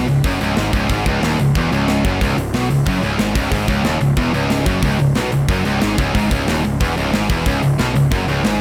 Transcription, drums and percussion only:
0.08 open hi-hat
0.24 kick, open hi-hat
0.41 open hi-hat
0.57 snare, open hi-hat
0.73 kick, open hi-hat
0.89 kick, open hi-hat
1.06 kick, open hi-hat
1.23 snare, open hi-hat
1.39 open hi-hat
1.55 kick, open hi-hat
1.72 open hi-hat
1.88 snare, open hi-hat
2.05 kick, open hi-hat
2.21 kick, open hi-hat
2.38 open hi-hat
2.54 snare, open hi-hat
2.70 open hi-hat
2.87 kick, open hi-hat
3.03 open hi-hat
3.19 snare, open hi-hat
3.35 kick, open hi-hat
3.52 kick, open hi-hat
3.68 kick, open hi-hat
3.85 snare, open hi-hat
4.01 open hi-hat
4.17 kick, open hi-hat
4.34 open hi-hat
4.50 snare, open hi-hat
4.66 kick, open hi-hat
4.82 kick, open hi-hat
4.99 open hi-hat
5.15 snare, open hi-hat
5.32 open hi-hat
5.49 kick, open hi-hat
5.65 open hi-hat
5.81 snare, open hi-hat
5.98 kick, open hi-hat
6.15 kick, open hi-hat
6.31 kick, open hi-hat
6.48 snare, open hi-hat
6.65 open hi-hat
6.81 kick, open hi-hat
6.98 open hi-hat
7.13 snare, open hi-hat
7.30 kick, open hi-hat
7.46 kick, open hi-hat
7.63 open hi-hat
7.79 snare, open hi-hat
7.96 open hi-hat
8.12 kick, open hi-hat
8.28 open hi-hat
8.45 snare, open hi-hat

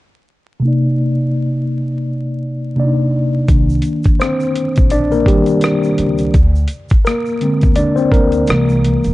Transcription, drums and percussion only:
3.48 kick, closed hi-hat, shaker
3.69 shaker
3.82 closed hi-hat, shaker
4.03 kick, closed hi-hat, shaker
4.21 cross-stick, closed hi-hat, shaker
4.40 shaker
4.55 closed hi-hat
4.76 kick, closed hi-hat, shaker
4.90 closed hi-hat, shaker
5.12 shaker
5.26 kick, closed hi-hat
5.46 closed hi-hat, shaker
5.61 cross-stick, closed hi-hat, shaker
5.83 shaker
5.98 closed hi-hat
6.18 closed hi-hat, shaker
6.34 kick, closed hi-hat, shaker
6.55 shaker
6.68 closed hi-hat, shaker
6.89 kick, closed hi-hat, shaker
7.06 cross-stick, closed hi-hat, shaker
7.26 shaker
7.41 closed hi-hat
7.61 kick, closed hi-hat, shaker
7.76 closed hi-hat, shaker
7.97 shaker
8.12 kick, closed hi-hat
8.32 closed hi-hat, shaker
8.47 cross-stick, closed hi-hat, shaker
8.69 shaker
8.84 closed hi-hat
9.04 closed hi-hat, shaker

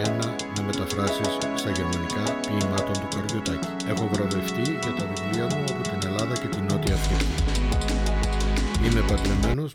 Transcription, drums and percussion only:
0.05 closed hi-hat
0.22 closed hi-hat
0.39 closed hi-hat
0.56 closed hi-hat
0.73 closed hi-hat
0.90 closed hi-hat
1.07 closed hi-hat
1.24 closed hi-hat
1.42 closed hi-hat
1.58 closed hi-hat
1.76 closed hi-hat
1.93 closed hi-hat
2.10 closed hi-hat
2.27 closed hi-hat
2.44 closed hi-hat
2.61 closed hi-hat
2.78 closed hi-hat
2.95 closed hi-hat
3.12 closed hi-hat
3.29 closed hi-hat
3.46 closed hi-hat
3.63 closed hi-hat
3.80 closed hi-hat
3.97 closed hi-hat
4.14 closed hi-hat
4.31 closed hi-hat
4.48 closed hi-hat
4.65 closed hi-hat
4.83 closed hi-hat
5.00 closed hi-hat
5.17 closed hi-hat
5.34 closed hi-hat
5.50 closed hi-hat
5.68 closed hi-hat
5.85 closed hi-hat
6.02 closed hi-hat
6.19 closed hi-hat
6.36 closed hi-hat
6.53 closed hi-hat
6.70 closed hi-hat
6.87 kick, closed hi-hat, crash, ride, tambourine
6.96 snare, tambourine
7.04 closed hi-hat, ride, tambourine
7.13 snare
7.21 snare, closed hi-hat, ride, tambourine
7.30 snare
7.38 kick, closed hi-hat, ride
7.47 snare
7.55 closed hi-hat, ride, tambourine
7.72 kick, closed hi-hat, ride, tambourine
7.81 cross-stick, tambourine
7.89 snare, closed hi-hat, ride, tambourine
8.06 closed hi-hat, ride
8.23 closed hi-hat, ride, tambourine
8.32 ride, tambourine
8.40 cross-stick, snare, closed hi-hat, ride, tambourine
8.57 snare, closed hi-hat, ride, tambourine
8.66 snare
8.74 kick, closed hi-hat, ride
8.84 cross-stick, snare
8.91 closed hi-hat, ride, tambourine
9.09 kick, closed hi-hat, ride, tambourine
9.18 tambourine
9.26 snare, closed hi-hat, ride, tambourine
9.35 kick
9.43 closed hi-hat, ride

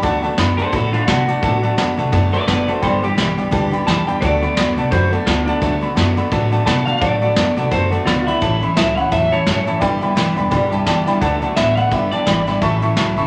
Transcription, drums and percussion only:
0.03 kick, closed hi-hat
0.24 closed hi-hat
0.38 snare, closed hi-hat
0.59 closed hi-hat
0.73 kick, closed hi-hat
0.94 closed hi-hat
1.08 kick, snare, closed hi-hat
1.28 closed hi-hat
1.42 kick, closed hi-hat
1.63 closed hi-hat
1.78 snare, closed hi-hat
1.99 closed hi-hat
2.13 kick, closed hi-hat
2.33 closed hi-hat
2.48 kick, snare, closed hi-hat
2.68 closed hi-hat
2.83 kick, closed hi-hat
3.03 closed hi-hat
3.18 snare, closed hi-hat
3.38 closed hi-hat
3.52 kick, closed hi-hat
3.73 closed hi-hat
3.87 kick, snare, closed hi-hat
4.08 closed hi-hat
4.22 kick, closed hi-hat
4.42 closed hi-hat
4.57 snare, closed hi-hat
4.78 closed hi-hat
4.92 kick, closed hi-hat
5.13 closed hi-hat
5.27 kick, snare, closed hi-hat
5.47 closed hi-hat
5.62 kick, closed hi-hat
5.82 closed hi-hat
5.97 snare, closed hi-hat
6.17 closed hi-hat
6.32 kick, closed hi-hat
6.52 closed hi-hat
6.67 kick, snare, closed hi-hat
6.87 closed hi-hat
7.02 kick, closed hi-hat
7.22 closed hi-hat
7.36 snare, closed hi-hat
7.57 closed hi-hat
7.72 kick, closed hi-hat
7.92 closed hi-hat
8.07 kick, snare, closed hi-hat
8.28 closed hi-hat
8.42 kick, closed hi-hat
8.62 closed hi-hat
8.77 snare, closed hi-hat
8.97 closed hi-hat
9.12 kick, closed hi-hat
9.33 closed hi-hat
9.47 kick, snare, closed hi-hat
9.67 closed hi-hat
9.82 kick, closed hi-hat
10.02 closed hi-hat
10.17 snare, closed hi-hat
10.37 closed hi-hat
10.52 kick, closed hi-hat
10.72 closed hi-hat
10.87 kick, snare, closed hi-hat
11.07 snare, closed hi-hat
11.22 kick, closed hi-hat
11.42 closed hi-hat
11.56 snare, closed hi-hat
11.77 closed hi-hat
11.91 kick, closed hi-hat
12.12 closed hi-hat
12.27 kick, snare, closed hi-hat
12.47 snare, closed hi-hat
12.61 kick, closed hi-hat
12.82 closed hi-hat
12.97 snare, closed hi-hat
13.17 closed hi-hat

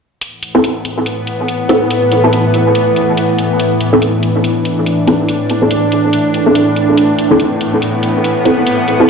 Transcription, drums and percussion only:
0.21 closed hi-hat
0.43 closed hi-hat
0.64 closed hi-hat
0.85 closed hi-hat
1.06 closed hi-hat
1.27 closed hi-hat
1.48 closed hi-hat
1.69 closed hi-hat
1.91 closed hi-hat
2.12 closed hi-hat
2.33 closed hi-hat
2.54 closed hi-hat
2.75 closed hi-hat
2.96 closed hi-hat
3.17 closed hi-hat
3.39 closed hi-hat
3.60 closed hi-hat
3.81 closed hi-hat
4.02 closed hi-hat
4.23 closed hi-hat
4.44 closed hi-hat
4.65 closed hi-hat
4.86 closed hi-hat
5.07 closed hi-hat
5.28 closed hi-hat
5.50 closed hi-hat
5.71 closed hi-hat
5.92 closed hi-hat
6.13 closed hi-hat
6.34 closed hi-hat
6.55 closed hi-hat
6.76 closed hi-hat
6.97 closed hi-hat
7.19 closed hi-hat
7.40 closed hi-hat
7.61 closed hi-hat
7.82 closed hi-hat
8.03 closed hi-hat
8.24 closed hi-hat
8.45 closed hi-hat
8.67 closed hi-hat
8.88 closed hi-hat

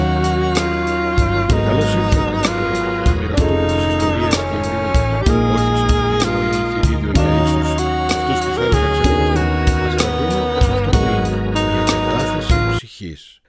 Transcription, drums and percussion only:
0.24 closed hi-hat
0.55 cross-stick, closed hi-hat
0.87 closed hi-hat
1.18 kick, closed hi-hat
1.50 kick, closed hi-hat
1.81 closed hi-hat
2.12 kick, closed hi-hat
2.43 cross-stick, closed hi-hat
2.75 closed hi-hat
3.06 kick, closed hi-hat
3.37 kick, closed hi-hat
3.69 closed hi-hat
4.00 closed hi-hat
4.31 cross-stick, closed hi-hat
4.64 closed hi-hat
4.94 kick, closed hi-hat
5.26 kick, closed hi-hat
5.58 closed hi-hat
5.89 kick, closed hi-hat
6.20 cross-stick, closed hi-hat
6.53 cross-stick, closed hi-hat
6.83 kick, closed hi-hat
7.15 kick, closed hi-hat
7.47 cross-stick, closed hi-hat
7.78 closed hi-hat
8.09 cross-stick, closed hi-hat
8.42 closed hi-hat
8.72 kick, closed hi-hat
9.04 kick, closed hi-hat
9.36 closed hi-hat
9.67 kick, closed hi-hat
9.98 cross-stick, closed hi-hat
10.30 cross-stick, closed hi-hat
10.61 kick, closed hi-hat
10.93 kick, closed hi-hat
11.25 closed hi-hat
11.56 closed hi-hat
11.87 cross-stick, closed hi-hat
12.19 closed hi-hat
12.50 kick, closed hi-hat

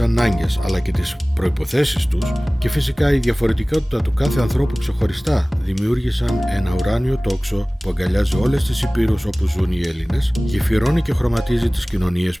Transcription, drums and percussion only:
0.18 closed hi-hat
0.32 closed hi-hat
0.44 kick
0.69 closed hi-hat
0.95 kick
1.20 closed hi-hat
1.45 kick
1.71 closed hi-hat
1.96 kick
2.22 closed hi-hat
2.36 closed hi-hat
2.47 kick
2.73 closed hi-hat
2.98 kick
3.23 closed hi-hat
3.49 kick
3.74 closed hi-hat
4.00 kick
4.25 closed hi-hat
4.39 closed hi-hat
4.51 kick
4.76 closed hi-hat
5.01 kick
5.27 closed hi-hat
5.52 kick
5.78 closed hi-hat
6.29 closed hi-hat
6.43 closed hi-hat
6.79 closed hi-hat
7.30 closed hi-hat
7.81 closed hi-hat
8.06 kick
8.32 closed hi-hat
8.46 closed hi-hat
8.57 kick
8.83 closed hi-hat
9.08 kick
9.34 closed hi-hat
9.59 kick
9.84 closed hi-hat
10.10 kick
10.35 closed hi-hat
10.49 closed hi-hat
10.61 kick
10.86 closed hi-hat
11.12 kick
11.37 closed hi-hat
11.62 kick
11.88 closed hi-hat

